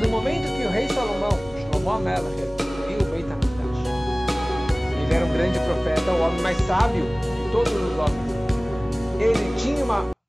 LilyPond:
<<
  \new Staff \with { instrumentName = "Violin" } { \time 4/4 \key fis \mixolydian \tempo 4 = 71 fis''2 r2 | r8 gis''4 fis''16 dis''4~ dis''16 cis''4 | ais'2 r2 | }
  \new Staff \with { instrumentName = "Grand piano" } { \time 4/4 \key fis \mixolydian fis16 cis'16 ais'16 cis''16 cis'16 cis''16 ais'16 cis'16 fis16 cis'16 ais'16 cis''16 cis'16 cis''16 ais'16 cis'16 | b16 fis'16 b'16 fis'16 b'16 fis'16 b'16 fis'16 b16 fis'16 b'16 fis'16 b'16 fis'16 b'16 fis'16 | ais16 fis'16 ais16 fis'16 ais16 fis'16 ais16 fis'16 ais16 fis'16 ais16 fis'16 ais16 fis'16 ais16 fis'16 | }
  \new Staff \with { instrumentName = "String section" } { \clef bass \time 4/4 \key fis \mixolydian << { r1 | fis'1~ | fis'1 | } \\ { r1 | <cis fis b dis'>1 | <ais, cis cis'>1 | } >> }
  \new Staff \with { instrumentName = "Sub bass" } { \clef bass \time 4/4 \key fis \mixolydian fis,,4. e,,8 fis,,2 | b,,4. cis,8 b,,4. gis,,8 | ais,,4. gis,,8 ais,,2 | }
  \new DrumStaff \with { instrumentName = "Drums" } \drummode { \time 4/4 <hh bd>8 hh8 <hh ss>8 <hh bd>8 <hh bd>8 hh16 hh16 <hh ss>8 <hh bd>8 | <hh bd>8 hh8 <hh ss>8 <hh bd>8 <hh bd>8 hh8 <hh ss>8 hh16 bd16 | <hh bd>8 hh8 <hh ss>8 <hh bd>16 hh16 <hh bd>8 hh8 <hh ss>8 hh8 | }
>>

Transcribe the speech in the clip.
no momento que o rei Salomão, Shlomo Amelech, ele construiu o Beit HaMikdash, ele era um grande profeta, o homem mais sábio de todos os homens, ele tinha uma